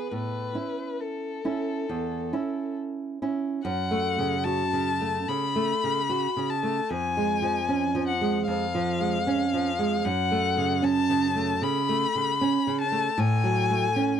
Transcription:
Already playing: B4
0.11 A2 B4
0.54 C#4 E4
1.00 A4
1.45 C#4 E4
1.89 E2
2.33 C#4 E4
3.22 C#4 E4
3.64 F#2 F#5
3.91 A3
4.18 C#3
4.44 F#4 A5
4.73 C#3
5.01 A3
5.28 C#3 B5
5.56 A3
5.84 C#3
6.10 F#4
6.36 C#3
6.50 A5
6.63 A3
6.90 F2 G#5
7.17 G#3
7.42 F3
7.69 C#4
7.95 F3
8.07 F#5
8.21 G#3
8.47 F2 F5
8.75 F3
9.00 G#3
9.27 C#4
9.54 F3
9.79 G#3
10.04 F#2 F#5
10.32 A3
10.57 C#3
10.82 C#4 A5
11.09 C#3
11.36 A3
11.62 C#3 B5
11.89 A3
12.15 C#3
12.41 C#4
12.67 C#3
12.81 A5
12.92 A3
13.18 A2 G#5
13.44 F#3
13.71 A3
13.96 C#4

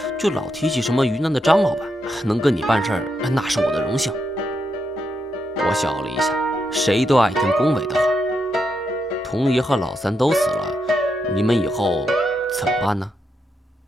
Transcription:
Already playing: D#4 C5
0.03 F4 A4 D#5
0.27 F4 A4 C5 D#5
0.62 F4 A4 D#5
0.84 F4 A4 C5 D#5
1.43 F4 A#4 C5 D5
1.80 F4 A#4 D5
2.02 F4 A#4 C5 D5
2.39 F4 A#4 D5
2.61 D4 F4 A#4 C5 D5
2.97 F4 A#4 D5
3.19 F4 A#4 C5 D5
3.57 G4 D#5
3.78 D#4 G4 A#4 D5
4.14 D#4 A#4 D5
4.37 D#4 G4 A#4 D5
4.73 D#4 A#4 D5
4.96 D#4 G4 A#4 D5
5.33 D#4 A#4 D5
5.56 D#4 G4 A#4 C5 D5
6.16 D#4 F#4 A#4 D#5 F#5
6.53 F#4 A#4 F#5
6.75 F#4 A#4 D#5 F#5
7.11 F#4 A#4 F#5
7.34 F#4 A#4 D#5 F#5
7.93 F#4 A#4 D#5 F#5
8.29 F#4 A#4 F#5
8.53 F#4 A#4 C#5 E5
8.88 F#4 A#4 E5
9.10 F#4 A#4 C#5 E5
9.46 F#4 A#4 E5
9.69 F#4 A#4 C#5 E5
10.27 F#4 A#4 C#5 D#5 E5
10.32 F#4
10.64 F#4 A#4 E5
10.87 F#4 B4 C#5 D#5
11.25 F#4 B4 D#5
11.47 F#4 B4 C#5 D#5
11.84 F#4 B4 D#5
12.06 F#4 B4 C#5 D#5 F#5
12.65 F#4 B4 C#5 D#5 F#5

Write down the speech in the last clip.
就老提起什么云南的张老板，能跟你办事儿，那是我的荣幸。我笑了一下，谁都爱听恭维的话。童爷和老三都死了，你们以后怎么办呢？